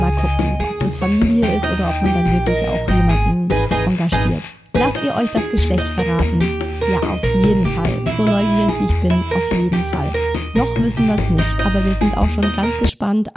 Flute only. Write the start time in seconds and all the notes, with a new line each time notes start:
0.00 G#5
1.66 D#5
1.86 G5
2.48 D#5
2.90 G5
3.10 G#5
3.51 G#5
3.72 G#5
4.13 G#5
4.76 G#5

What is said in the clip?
mal gucken, ob das Familie ist oder ob man dann wirklich auch jemanden engagiert. Lasst ihr euch das Geschlecht verraten? Ja, auf jeden Fall. So neugierig wie ich bin, auf jeden Fall. Noch wissen wir es nicht, aber wir sind auch schon ganz gespannt.